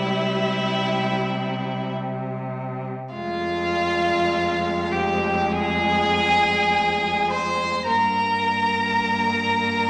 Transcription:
Already playing: C3 G3 E4 E5
3.14 F2 G#3 F4 F5
4.91 G4 G5
5.51 G#4 G#5
7.30 C5 C6
7.87 G2 A#3 A#4 A#5

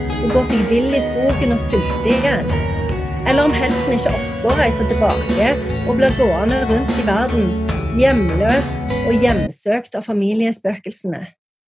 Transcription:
Already playing: C#2 B2 D#3 B3 C#4 D#4 G#4
0.10 G#4
0.30 floor tom
0.50 C#4 A#4, snare
0.89 B3 D#5
1.29 C#2 A#2 D#3 F#4 C#5, kick, floor tom
1.70 C#4 B4
1.89 floor tom
2.10 snare
2.49 F#1 C#4 A#4, floor tom
2.89 C#2 F#4, kick
3.30 F#4 A#4
3.49 floor tom
3.69 C#4 B4, snare
4.09 A#3 C#5, kick
4.49 C#2 C#3 A3 C#4 B4, floor tom, tambourine
4.89 B3, tambourine
5.09 C#4, floor tom
5.29 A3, snare, tambourine
5.69 A1 C#4, tambourine
6.09 C#2 A3 A4, kick, tambourine
6.49 F#4, kick, tambourine
6.69 floor tom
6.88 C#4, snare, tambourine
7.28 A3, floor tom
7.68 C#2 B2 C#3 E3 G#3 C#4, kick, floor tom, tambourine
8.09 C#4, tambourine
8.29 floor tom
8.49 B3, snare, tambourine
8.89 G#1 C#4 B4, tambourine
9.29 C#2 B3 D#5, kick, tambourine

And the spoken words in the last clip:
og går seg vill i skogen og sulter i hjel? Eller om helten ikke orker å reise tilbake og blir gående rundt i verden, hjemløs og hjemsøkt av familiespøkelsene?